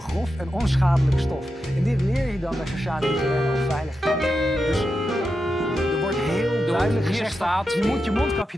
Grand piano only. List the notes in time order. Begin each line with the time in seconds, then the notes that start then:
1.11 G3 C4 F4 A#4
3.01 F3 A#3 D#4 G4
4.05 F3 A#3 D#4 G4
4.72 F3 A#3 D#4 G4
5.59 F3 A#3 D#4 G4
6.78 D3 G3 C4 G4
7.82 D3 G3 C4 F4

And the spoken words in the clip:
grof en onschadelijk stof. En dit leer je dan bij sociale hygiëne of veiligheid. Dus er wordt heel duidelijk gezegd, staat je die- moet je mondkapje